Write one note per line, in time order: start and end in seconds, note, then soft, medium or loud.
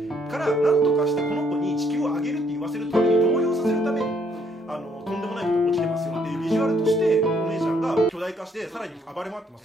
0.00 0.10 A2 medium
0.00 0.46 A4 soft
0.10 2.92 D3 medium
0.46 2.94 A4 soft
0.82 2.90 D4 soft
1.17 2.90 F5 medium
2.93 5.41 F3 medium
2.93 3.63 A3 medium
2.93 3.28 C4 medium
2.93 5.74 A4 medium
2.93 3.99 C5 medium
3.29 5.78 C4 soft
3.64 5.06 A3 medium
4.00 5.74 C5 medium
5.06 5.42 G3 medium
5.42 5.77 F3 medium
5.78 7.17 E3 medium
6.15 7.18 E4 soft
6.50 7.18 A3 soft
6.86 7.22 A4 soft
7.23 7.96 E3 medium
7.23 7.59 E4 medium
7.23 7.96 B4 medium
7.61 8.09 E4 soft
7.97 8.09 F3 soft
7.97 8.09 A4 medium